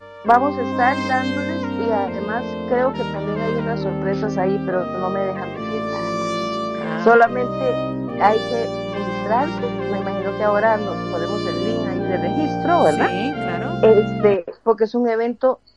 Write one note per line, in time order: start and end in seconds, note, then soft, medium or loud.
0.00 0.27 A#4 medium
0.00 0.23 D5 medium
0.26 2.07 G2 medium
0.26 1.14 C4 medium
0.26 0.74 G4 medium
0.26 1.62 C5 loud
0.72 1.20 D#4 medium
1.17 2.07 A#3 medium
1.17 2.08 C4 medium
1.17 1.62 D4 medium
1.62 2.91 D4 medium
1.62 2.07 A#4 loud
2.05 2.94 F2 medium
2.05 2.93 A3 medium
2.05 2.94 A#3 medium
2.05 2.72 C5 loud
2.72 2.94 A4 medium
2.92 4.69 D#2 medium
2.92 4.71 G3 medium
2.92 3.80 G3 medium
2.92 3.80 D#4 medium
2.92 3.14 A#4 loud
3.16 3.37 D5 medium
3.36 3.58 C5 loud
3.59 3.80 A#4 medium
3.78 4.71 C4 medium
3.78 4.70 G4 medium
3.78 4.26 A4 medium
4.25 4.70 G4 medium
4.69 5.56 G1 medium
4.69 5.55 A#3 medium
4.69 5.57 A#3 medium
4.69 5.59 G4 medium
4.69 5.36 D#5 loud
5.35 5.57 C5 loud
5.55 6.99 A1 medium
5.55 6.00 A3 medium
5.55 5.97 A3 medium
5.55 7.00 F4 medium
5.55 6.84 D5 loud
5.98 6.42 F3 medium
5.98 7.08 A3 medium
6.41 6.85 G3 medium
6.83 7.13 A3 medium
6.83 7.26 C5 loud
7.25 8.05 C2 medium
7.25 8.08 G3 medium
7.25 7.69 G3 medium
7.25 8.11 D#4 medium
7.25 7.92 D#5 loud
7.67 8.10 C4 medium
8.08 10.60 A#1 medium
8.08 9.77 G3 medium
8.08 8.66 A#3 medium
8.08 8.49 G4 medium
8.08 8.92 D5 loud
8.50 10.60 G4 medium
8.93 10.66 G3 medium
8.93 9.37 C5 loud
9.37 9.59 A#4 loud
9.58 9.80 D5 loud
9.79 10.63 G3 medium
9.79 10.01 C5 loud
10.01 10.22 D5 loud
10.21 10.64 C5 loud
10.64 13.29 A#1 medium
10.64 11.08 F3 medium
10.64 11.08 A#3 medium
10.64 11.51 F4 medium
10.64 12.00 D5 loud
11.07 11.54 G#3 medium
11.07 11.53 G#3 medium
11.53 12.45 G3 medium
11.53 12.00 C4 medium
11.53 12.00 F4 medium
11.99 13.31 A#3 medium
11.99 12.47 D#4 medium
11.99 13.30 G5 loud
12.45 12.89 F3 medium
12.45 13.31 D4 medium
12.90 13.34 A#3 medium
13.31 14.35 C2 medium
13.31 14.35 A3 medium
13.31 13.64 A3 medium
13.31 13.91 C4 medium
13.31 14.20 F5 loud
13.77 14.19 G3 medium
14.19 14.35 G3 medium
14.19 14.35 A#3 medium
14.19 14.35 D#5 loud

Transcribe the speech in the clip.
vamos a estar dándoles y además creo que también hay unas sorpresas ahí, pero no me dejan decir nada más. Ah. Solamente hay que registrarse. Me imagino que ahora nos ponemos el link ahí de registro, ¿verdad? Sí, claro. Este, porque es un evento